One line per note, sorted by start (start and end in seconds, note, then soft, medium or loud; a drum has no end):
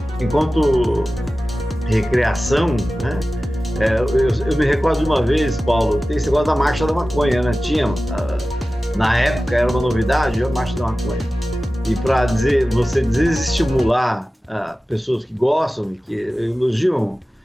0.00 7.30 A#2 medium
0.00 7.30 F3 medium
0.00 13.90 F4 medium
0.00 13.90 A#4 medium
0.00 13.90 C#5 medium
0.00 1.19 A#5 medium
0.09 0.19 A#1 medium
0.09 0.15 F#4 loud
0.09 closed hi-hat soft
0.19 0.30 A#1 loud
0.19 0.29 B3 medium
0.19 closed hi-hat medium
0.30 0.41 A#1 medium
0.30 0.40 A#4 medium
0.30 closed hi-hat medium
0.41 0.47 A#3 medium
0.41 kick loud
0.41 closed hi-hat medium
0.52 0.62 A#1 medium
0.52 0.61 A#3 loud
0.52 closed hi-hat soft
0.63 0.73 A#1 loud
0.63 0.72 A#4 medium
0.63 open hi-hat loud
0.73 0.84 A#1 medium
0.73 0.77 F4 medium
0.73 closed hi-hat soft
0.84 0.88 A#3 medium
0.84 kick loud
0.84 closed hi-hat medium
0.95 1.05 A#1 medium
0.95 1.01 A#3 medium
0.95 closed hi-hat medium
1.06 1.16 A#1 loud
1.06 1.10 A#3 medium
1.06 open hi-hat loud
1.17 1.27 A#1 medium
1.17 1.20 B3 medium
1.17 8.09 F5 medium
1.17 closed hi-hat medium
1.27 1.34 C#4 medium
1.27 kick loud
1.27 closed hi-hat medium
1.38 1.48 A#1 medium
1.38 1.44 A#3 loud
1.38 closed hi-hat medium
1.49 1.59 A#1 medium
1.49 1.58 A#3 medium
1.49 open hi-hat loud
1.60 1.70 A#1 medium
1.60 1.69 A#4 medium
1.60 closed hi-hat medium
1.71 1.77 A#3 medium
1.71 kick loud
1.71 closed hi-hat medium
1.81 1.92 A#1 medium
1.81 1.91 A#3 loud
1.81 closed hi-hat soft
1.92 2.02 A#1 loud
1.92 2.02 A#4 medium
1.92 open hi-hat loud
2.03 2.14 A#1 medium
2.03 2.07 F4 medium
2.03 closed hi-hat soft
2.14 2.17 A#3 medium
2.14 kick loud
2.14 closed hi-hat medium
2.25 2.35 A#1 medium
2.25 2.31 A#3 medium
2.25 closed hi-hat soft
2.35 2.46 A#1 loud
2.35 2.39 A#3 medium
2.35 open hi-hat loud
2.46 2.57 A#1 medium
2.46 2.50 B3 medium
2.46 closed hi-hat soft
2.57 2.63 C#4 medium
2.57 kick loud
2.57 closed hi-hat medium
2.68 2.78 A#1 medium
2.68 2.74 A#3 loud
2.68 closed hi-hat medium
2.78 2.89 A#1 medium
2.78 2.88 A#3 medium
2.78 kick medium
2.78 open hi-hat loud
2.89 3.00 A#1 medium
2.89 2.99 A#4 medium
2.89 closed hi-hat soft
3.00 3.06 A#3 medium
3.00 kick loud
3.00 closed hi-hat medium
3.11 3.21 A#1 medium
3.11 3.20 A#3 loud
3.11 closed hi-hat soft
3.22 3.32 A#1 loud
3.22 3.31 A#4 medium
3.22 open hi-hat loud
3.32 3.43 A#1 medium
3.32 3.36 F4 medium
3.32 closed hi-hat medium
3.43 3.47 A#3 medium
3.43 kick loud
3.43 closed hi-hat medium
3.54 3.64 A#1 medium
3.54 3.60 A#3 medium
3.54 closed hi-hat soft
3.65 3.75 A#1 loud
3.65 3.69 A#3 medium
3.65 open hi-hat loud
3.76 3.86 A#1 medium
3.76 3.79 B3 medium
3.76 closed hi-hat soft
3.86 3.93 C#4 medium
3.86 kick loud
3.86 closed hi-hat medium
3.97 4.07 A#1 medium
3.97 4.03 A#3 loud
3.97 closed hi-hat medium
4.08 4.18 A#1 loud
4.08 4.17 A#3 medium
4.08 open hi-hat loud
4.19 4.29 A#1 medium
4.19 4.28 A#4 medium
4.19 closed hi-hat soft
4.29 4.36 A#3 medium
4.29 kick loud
4.29 closed hi-hat medium
4.40 4.50 A#1 medium
4.40 4.50 A#3 loud
4.40 closed hi-hat medium
4.51 4.61 A#1 loud
4.51 4.61 A#4 medium
4.51 open hi-hat medium
4.62 4.72 A#1 medium
4.62 4.66 F4 medium
4.62 closed hi-hat soft
4.73 4.76 A#3 medium
4.73 kick loud
4.73 closed hi-hat medium
4.84 4.94 A#1 medium
4.84 4.90 A#3 medium
4.84 closed hi-hat medium
4.94 5.05 A#1 loud
4.94 4.98 A#3 medium
4.94 open hi-hat loud
5.05 5.16 A#1 medium
5.05 5.09 B3 medium
5.05 closed hi-hat medium
5.16 5.22 C#4 medium
5.16 kick loud
5.16 closed hi-hat medium
5.27 5.37 A#1 medium
5.27 5.33 A#3 loud
5.27 closed hi-hat soft
5.37 5.48 A#1 loud
5.37 5.47 A#3 medium
5.37 open hi-hat loud
5.48 5.59 A#1 medium
5.48 5.58 A#4 medium
5.48 closed hi-hat medium
5.59 5.65 A#3 medium
5.59 kick loud
5.59 closed hi-hat loud
5.70 5.80 A#1 medium
5.70 5.79 A#3 loud
5.70 closed hi-hat medium
5.81 5.91 A#1 loud
5.81 5.90 A#4 medium
5.81 open hi-hat loud
5.91 6.02 A#1 medium
5.91 5.95 F4 medium
5.91 closed hi-hat medium
6.02 6.06 A#3 medium
6.02 kick loud
6.02 closed hi-hat medium
6.13 6.23 A#1 medium
6.13 6.19 A#3 medium
6.13 closed hi-hat medium
6.24 6.34 A#1 loud
6.24 6.28 A#3 medium
6.24 kick medium
6.24 open hi-hat loud
6.35 6.45 A#1 medium
6.35 6.38 B3 medium
6.35 closed hi-hat medium
6.45 6.52 C#4 medium
6.45 kick loud
6.45 closed hi-hat medium
6.56 6.66 A#1 medium
6.56 6.62 A#3 loud
6.56 closed hi-hat medium
6.67 6.77 A#1 loud
6.67 6.71 A#4 medium
6.67 open hi-hat loud
6.78 6.88 A#1 medium
6.78 6.87 A#3 medium
6.78 closed hi-hat medium
6.89 6.95 B3 medium
6.89 kick loud
6.89 closed hi-hat medium
6.99 7.09 A#1 medium
6.99 7.09 F#4 medium
6.99 closed hi-hat medium
7.10 7.20 A#1 loud
7.10 7.14 A#3 medium
7.10 open hi-hat loud
7.21 7.31 A#1 medium
7.21 7.25 A#3 medium
7.21 closed hi-hat medium
7.31 13.90 A#2 medium
7.31 13.90 F3 medium
7.31 7.38 A#3 medium
7.31 kick loud
7.31 closed hi-hat medium
7.31 closed hi-hat loud
7.43 7.53 A#1 medium
7.43 7.52 A#3 loud
7.43 closed hi-hat medium
7.53 7.63 A#1 loud
7.53 7.63 A#4 medium
7.53 closed hi-hat medium
7.53 open hi-hat loud
7.64 7.75 A#1 medium
7.64 7.68 F4 medium
7.64 snare medium
7.64 closed hi-hat medium
7.74 7.79 A#3 medium
7.74 kick loud
7.74 snare loud
7.74 closed hi-hat loud
7.74 closed hi-hat medium
7.86 7.96 A#1 medium
7.86 7.92 A#3 medium
7.86 snare medium
7.86 closed hi-hat medium
7.96 8.07 A#1 loud
7.96 8.00 A#3 medium
7.96 closed hi-hat medium
7.96 open hi-hat loud
8.07 8.18 A#1 medium
8.07 8.11 B3 medium
8.07 13.90 A#5 medium
8.07 closed hi-hat medium
8.07 closed hi-hat soft
8.18 8.24 C#4 medium
8.18 kick loud
8.18 closed hi-hat medium
8.29 8.39 A#1 medium
8.29 8.35 A#3 loud
8.29 closed hi-hat medium
8.39 8.50 A#1 loud
8.39 8.49 A#3 medium
8.39 snare medium
8.39 closed hi-hat medium
8.39 open hi-hat loud
8.50 8.61 A#1 medium
8.50 8.60 A#4 medium
8.50 snare soft
8.50 closed hi-hat medium
8.61 8.67 A#3 medium
8.61 kick loud
8.61 snare loud
8.61 closed hi-hat loud
8.61 closed hi-hat medium
8.71 8.82 A#1 medium
8.71 8.81 A#3 loud
8.71 snare medium
8.71 closed hi-hat medium
8.83 8.93 A#1 medium
8.83 8.92 A#4 medium
8.83 closed hi-hat medium
8.83 open hi-hat loud
8.94 9.04 A#1 medium
8.94 8.97 F4 medium
8.94 closed hi-hat medium
9.04 9.08 A#3 medium
9.04 kick loud
9.04 closed hi-hat loud
9.04 closed hi-hat medium
9.15 9.25 A#1 medium
9.15 9.21 A#3 medium
9.15 closed hi-hat medium
9.15 closed hi-hat soft
9.26 9.36 A#1 loud
9.26 9.30 A#3 medium
9.26 closed hi-hat medium
9.26 open hi-hat loud
9.37 9.47 A#1 medium
9.37 9.40 B3 medium
9.37 snare soft
9.37 closed hi-hat medium
9.47 9.54 C#4 medium
9.47 kick loud
9.47 snare loud
9.47 closed hi-hat medium
9.47 closed hi-hat loud
9.58 9.68 A#1 medium
9.58 9.65 A#3 loud
9.58 closed hi-hat medium
9.69 9.79 A#1 medium
9.69 9.79 A#3 medium
9.69 kick medium
9.69 closed hi-hat medium
9.69 open hi-hat loud
9.80 9.90 A#1 medium
9.80 9.89 A#4 medium
9.80 closed hi-hat medium
9.80 closed hi-hat soft
9.90 9.97 A#3 medium
9.90 kick loud
9.90 closed hi-hat medium
10.01 10.12 A#1 medium
10.01 10.11 A#3 loud
10.01 closed hi-hat medium
10.12 10.23 A#1 loud
10.12 10.22 A#4 medium
10.12 closed hi-hat medium
10.12 open hi-hat loud
10.23 10.34 A#1 medium
10.23 10.27 F4 medium
10.23 snare soft
10.23 closed hi-hat medium
10.34 10.38 A#3 medium
10.34 kick loud
10.34 snare loud
10.34 closed hi-hat loud
10.34 closed hi-hat medium
10.45 10.55 A#1 medium
10.45 10.51 A#3 medium
10.45 closed hi-hat medium
10.55 10.66 A#1 loud
10.55 10.59 A#3 medium
10.55 closed hi-hat medium
10.55 open hi-hat loud
10.66 10.77 A#1 medium
10.66 10.70 B3 medium
10.66 closed hi-hat medium
10.77 10.83 C#4 medium
10.77 kick loud
10.77 closed hi-hat loud
10.77 closed hi-hat medium
10.88 10.98 A#1 medium
10.88 10.94 A#3 loud
10.88 closed hi-hat medium
10.99 11.09 A#1 loud
10.99 11.08 A#3 medium
10.99 closed hi-hat medium
10.99 open hi-hat loud
11.09 11.20 A#1 medium
11.09 11.19 A#4 medium
11.09 snare medium
11.09 closed hi-hat medium
11.20 11.26 A#3 medium
11.20 kick loud
11.20 snare loud
11.20 closed hi-hat medium
11.31 11.41 A#1 medium
11.31 11.40 A#3 loud
11.31 snare medium
11.31 closed hi-hat medium
11.42 11.52 A#1 medium
11.42 11.51 A#4 medium
11.42 closed hi-hat medium
11.42 open hi-hat loud
11.53 11.63 A#1 medium
11.53 11.56 F4 medium
11.53 closed hi-hat soft
11.53 closed hi-hat medium
11.63 11.67 A#3 medium
11.63 kick loud
11.63 closed hi-hat medium
11.74 11.84 A#1 medium
11.74 11.80 A#3 medium
11.74 closed hi-hat medium
11.85 11.95 A#1 loud
11.85 11.89 A#3 medium
11.85 snare medium
11.85 closed hi-hat medium
11.85 open hi-hat loud
11.96 12.06 A#1 medium
11.96 11.99 B3 medium
11.96 snare soft
11.96 closed hi-hat medium
12.06 12.13 C#4 medium
12.06 kick loud
12.06 snare loud
12.06 closed hi-hat medium
12.06 closed hi-hat loud
12.17 12.28 A#1 medium
12.17 12.24 A#3 loud
12.17 snare medium
12.17 closed hi-hat medium
12.28 12.38 A#1 loud
12.28 12.38 A#3 medium
12.28 closed hi-hat medium
12.28 open hi-hat loud
12.39 12.49 A#1 medium
12.39 12.48 A#4 medium
12.39 closed hi-hat medium
12.49 12.56 A#3 medium
12.49 kick loud
12.49 closed hi-hat medium
12.49 closed hi-hat loud
12.60 12.71 A#1 medium
12.60 12.70 A#3 loud
12.60 closed hi-hat soft
12.60 closed hi-hat medium
12.71 12.82 A#1 loud
12.71 12.81 A#4 medium
12.71 closed hi-hat medium
12.71 open hi-hat loud
12.82 12.93 A#1 medium
12.82 12.86 F4 medium
12.82 snare soft
12.82 closed hi-hat soft
12.93 12.97 A#3 medium
12.93 kick loud
12.93 snare loud
12.93 closed hi-hat medium
13.04 13.14 A#1 medium
13.04 13.10 A#3 medium
13.04 closed hi-hat medium
13.14 13.25 A#1 loud
13.14 13.18 A#3 medium
13.14 kick medium
13.14 closed hi-hat medium
13.14 open hi-hat loud
13.25 13.36 A#1 medium
13.25 13.29 B3 medium
13.25 closed hi-hat soft
13.36 13.42 C#4 medium
13.36 kick loud
13.36 closed hi-hat medium
13.47 13.57 A#1 medium
13.47 13.53 A#3 loud
13.47 closed hi-hat medium
13.58 13.68 A#1 loud
13.58 13.67 C#4 loud
13.58 closed hi-hat medium
13.58 open hi-hat loud
13.68 13.79 A#1 medium
13.68 13.75 B3 medium
13.68 snare medium
13.68 closed hi-hat medium
13.79 13.85 C#4 loud
13.79 kick loud
13.79 snare loud
13.79 closed hi-hat medium